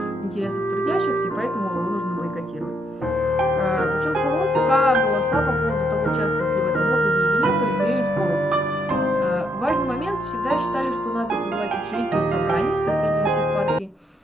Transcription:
Already playing: G#2 G#4
0.00 F3 C4 D#4
0.40 A#2 G4
0.86 F3 A#3 D4
1.29 F3 A#3 D4 F4
1.73 F3 A#3 D4
2.16 F3 A#3 D4
2.61 F3 A#3 D4
3.01 D#1 D#2 C5
3.39 G4 G5
3.77 D#3 A#3 D#4 A#4
4.14 G#4 C5 G#5
4.55 D#3 A#3 D#4 A#4 A#5
4.95 G5 G6
5.33 D#1 D#2 A#4
5.69 C5
6.05 D#3 A#3 D#4 A#4
6.40 C5
6.75 D#3 A#3 D#4 A#4
7.43 G1 G2 B4 B5
7.79 D5
8.16 D3 G3 F4
8.52 D5 D6
8.89 G#1 C3 C4 D#4 C5 C6
9.68 A#1 F4 C5 C6
10.50 F3 A#3 D4 A#4 A#5
11.30 F3 A#3 D4 G#4 G#5
11.52 F4 F5
11.71 G4 G5
11.93 F4 F5
12.12 D#1 D#2 D#4 G4 D#5
12.31 F4 F5
12.50 G4 G5
12.87 D#3 A#3 D#4 D#5
13.25 G#4 C5 G#5
13.68 D#3 A#3 D#4 A#4 A#5

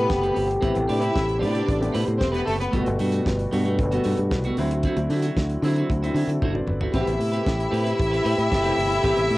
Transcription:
Already playing: B2 C3 A3 B3 F#4 G4 A4 B4
0.09 F#1, muted clean electric guitar stroke, kick, snare
0.22 C4 G4 B4, closed hi-hat
0.34 G1 C4 G4 B4, open hi-hat
0.48 muted clean electric guitar stroke, closed hi-hat
0.61 A1 C3 A3 B3 C4 E4 G4 B4, kick, closed hi-hat
0.75 A1, muted clean electric guitar stroke, closed hi-hat
0.88 A2 C4 D4 G4 B4 D5, open hi-hat
1.01 C4 E4 G4 B4 E5, closed hi-hat
1.14 A1, muted clean electric guitar stroke, kick, snare
1.27 muted clean electric guitar stroke, closed hi-hat
1.39 A2 C3 A3 B3 C4 D4 G4 B4 D5, open hi-hat
1.52 C4 G4 B4, closed hi-hat
1.66 A1, muted clean electric guitar stroke, kick, closed hi-hat
1.79 C3 A3 B3 G4, muted clean electric guitar stroke, closed hi-hat
1.92 A2 C4 G4 B4, open hi-hat
2.06 A2, muted clean electric guitar stroke, closed hi-hat
2.18 E1 C4 C5, muted clean electric guitar stroke, kick, snare
2.32 B3 C4 G4 B4, closed hi-hat
2.45 F#1 A3 C4 G4 A4 B4, open hi-hat
2.59 B3 B4, muted clean electric guitar stroke, closed hi-hat
2.71 G1 B2 G3 A3 B3 F4 F#4 A4, kick, closed hi-hat
2.75 B4
2.81 F#4
2.85 G1, muted clean electric guitar stroke, closed hi-hat
2.99 G2 A3 B3 F#4, open hi-hat
3.12 A3 B3 F#4, closed hi-hat
3.25 G1, muted clean electric guitar stroke, kick, snare
3.37 muted clean electric guitar stroke, closed hi-hat
3.51 G2 B2 G3 A3 B3 F#4, open hi-hat
3.65 A3 B3 F#4, closed hi-hat
3.79 G1, muted clean electric guitar stroke, kick, closed hi-hat
3.91 B2 G3 A3 B3 F#4, closed hi-hat
4.04 G2 A3 B3 F#4, open hi-hat
4.17 G2, muted clean electric guitar stroke, closed hi-hat
4.31 C2, muted clean electric guitar stroke, kick, snare
4.44 A3 B3 F#4, closed hi-hat
4.57 D2 D3 F#3 C4 E4 F#4, open hi-hat
4.71 muted clean electric guitar stroke, closed hi-hat
4.83 C4 E4 F#4, kick, closed hi-hat
4.97 D2, muted clean electric guitar stroke, closed hi-hat
5.10 D3 C4 E4 F#4, open hi-hat
5.22 C4 E4 F#4, closed hi-hat
5.37 D2, muted clean electric guitar stroke, kick, snare
5.49 muted clean electric guitar stroke, closed hi-hat
5.62 D3 F#3 C4 E4 F#4, open hi-hat
5.76 C4 E4 F#4, closed hi-hat
5.90 D2, muted clean electric guitar stroke, kick, closed hi-hat
6.02 D3 F#3 C4 E4 F#4, closed hi-hat
6.14 D3 C4 D4 E4 F#4, open hi-hat
6.27 D3 F#4 A4, muted clean electric guitar stroke, closed hi-hat
6.42 F#1 C4 E4 F#4 A4 C5, kick, high tom
6.54 B4 D5, muted clean electric guitar stroke, mid tom
6.66 G1 B4, muted clean electric guitar stroke, mid tom
6.80 C4 E4 F#4 A4, floor tom
6.93 A1 C3 A3 B3 C4 E4 F#4 G4 B4 E5, kick, closed hi-hat
7.01 G4
7.06 A1, muted clean electric guitar stroke, closed hi-hat
7.19 A2, muted clean electric guitar stroke, open hi-hat
7.32 C4 G4 B4, closed hi-hat
7.44 A1, muted clean electric guitar stroke, kick, snare
7.58 muted clean electric guitar stroke, closed hi-hat
7.71 A2 C4 G4 B4, open hi-hat
7.84 C4 G4 B4, closed hi-hat
7.97 A1, muted clean electric guitar stroke, kick
8.02 closed hi-hat
8.11 C4 G4 B4, closed hi-hat
8.24 A2 C4 G4 B4, open hi-hat
8.37 A2, muted clean electric guitar stroke, closed hi-hat
8.49 F#1 B2 A3 B3 A4, muted clean electric guitar stroke, kick, snare
8.57 C3
8.62 C4 G4 B4, closed hi-hat
8.76 G1, muted clean electric guitar stroke, open hi-hat
8.89 muted clean electric guitar stroke, closed hi-hat
9.02 A1 C3 A3 B3 C4 G4 B4, kick, closed hi-hat
9.17 A1, muted clean electric guitar stroke, closed hi-hat
9.30 A2, muted clean electric guitar stroke, open hi-hat

